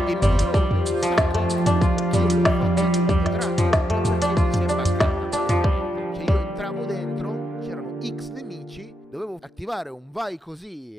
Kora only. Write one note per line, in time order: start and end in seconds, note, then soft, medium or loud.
0.00 0.81 F3 medium
0.00 0.21 G3 loud
0.00 0.79 A3 medium
0.00 0.79 D4 medium
0.00 0.78 F4 medium
0.22 0.53 G3 medium
0.54 2.12 G3 loud
1.02 3.36 F3 medium
1.34 3.34 A3 medium
1.67 3.35 D4 medium
1.82 3.33 F4 medium
2.13 2.44 G3 medium
2.45 2.76 G3 medium
2.77 3.08 G3 medium
3.09 4.99 G3 medium
3.58 5.48 F3 medium
3.90 5.90 A3 medium
4.22 4.68 D4 medium
4.37 5.88 F4 medium
4.69 5.32 D4 medium
5.01 5.63 G3 medium
5.33 7.01 D4 medium
5.49 5.69 F3 medium
5.64 6.28 G3 medium
6.28 8.42 G3 medium